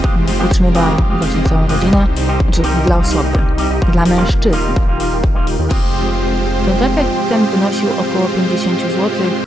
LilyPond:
<<
  \new Staff \with { instrumentName = "Supersaw synth" } { \time 4/4 \key f \minor \tempo 4 = 127 <aes c' f' g' c''>8 <aes c' f' g' c''>8. <aes c' f' g' bes'>8. <aes f' g' f''>8. <aes c' f' g' ees''>4 <aes c' f' g' ees''>16 | <ees' g' c''>8 <ees' g' c''>8. <ees' g' bes'>8. <ees' g'>8. <ees' g' ees''>4 <ees' g' ees''>16 | <ees' f' g'>8 <ees' f' g' bes' f''>8. <ees' f' g' bes' ees''>8. r8. <ees' f' g' bes' g''>4 <ees' f' g' bes' g''>16 | <aes c' f' g' c''>1~ |
<aes c' f' g' c''>1 | }
  \new Staff \with { instrumentName = "Clean electric guitar" } { \time 4/4 \key f \minor <aes c' f' g'>16 r8 <aes c' f' g'>16 r8 <aes c' f' g'>8. <aes c' f' g'>16 r8 <aes c' f' g'>16 r16 <aes c' f' g'>16 r16 | <c g c' ees' g'>16 r8 <c g c' ees' g'>16 r8 <c g c' ees' g'>8. <c g c' ees' f'>16 r8 <c g c' ees' g'>16 r16 <g c' ees' g'>16 r16 | <g bes ees' f'>16 r8 <g bes ees' f'>16 r8 <g bes ees' f'>8. <g bes ees' f'>16 <g bes ees' f'>16 r8 <g bes ees' f'>16 r8 | <aes c' f' g'>1~ |
<aes c' f' g'>1 | }
  \new Staff \with { instrumentName = "Analog synth pad" } { \time 4/4 \key f \minor << { g'1 | <ees g'>1~ | <ees g'>1 | <f aes c' g' c''>1~ |
<f aes c' g' c''>1 | } \\ { <c aes f'>1 | <c g ees'>1 | <bes f'>1 | r1 |
r1 | } >> }
  \new Staff \with { instrumentName = "Detuned saw bass" } { \clef bass \time 4/4 \key f \minor f,,8 f,,8. f,,8. f,,8. f,,4 f,,16 | c,8 c,8. c,8. c,8. c,4 c,16 | ees,,8 ees,,8. ees,,8. ees,,8. ees,,4 ees,16 | f,,2. r4 |
r1 | }
  \new DrumStaff \with { instrumentName = "Drums" } \drummode { \time 4/4 bd8 hho8 bd8 hho8 bd8 hho8 bd8 hho8 | bd8 hho8 bd8 hho8 bd8 hho8 bd8 hho8 | bd8 hho8 bd8 hho8 bd8 hho8 bd8 hho8 | <cymc bd>4 r4 r4 r4 |
r4 r4 r4 r4 | }
>>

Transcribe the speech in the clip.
e, utrzymywała właśnie całą rodzinę, znaczy dla osoby, dla mężczyzny. Dodatek ten wynosił około 50 zł,